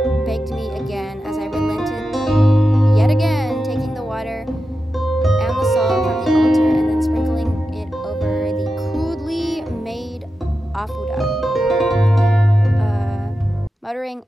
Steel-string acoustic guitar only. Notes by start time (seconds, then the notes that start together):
Already playing: G4 C5
0.05 C4
0.51 G4
0.78 C3 D#4
1.25 D#4
1.53 G3 D#4
1.78 F4
1.98 A#3
2.13 C4
2.26 G2 D#4
2.74 C4
3.00 G3
3.49 C4
3.76 C3
4.47 C4
4.94 C5
5.21 G2 D#5
5.49 C5
5.62 A#4
5.76 G4
5.89 F#4
5.96 C4
6.03 F4
6.26 D#4
6.43 C4
6.71 C3
7.16 C4
7.45 C4
7.92 C5
8.21 G2 D#4
8.66 G4
8.94 C4
9.39 D#4
9.66 F3
10.41 F4
10.89 C5
11.16 C3
11.20 D#5
11.43 C5
11.55 A#4
11.70 F4
11.80 F4
11.90 F4
12.17 F4
12.65 F3